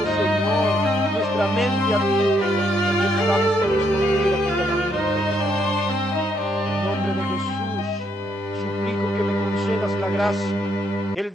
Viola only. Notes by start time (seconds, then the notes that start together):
0.06 D#4
0.47 D4
0.85 C4
1.06 D#4
1.24 D4
1.62 C4
2.01 G4
2.41 F4
3.21 A4
3.63 G4
4.49 F4
4.94 D#4
5.41 D4
5.89 C4
6.14 D#4
6.38 D4
6.93 C4
8.07 G3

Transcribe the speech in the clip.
oh Señor, nuestra mente a ti, para que podamos corresponder a tu llamamiento en esta noche. En el nombre de Jesús, suplico que me concedas la gracia, el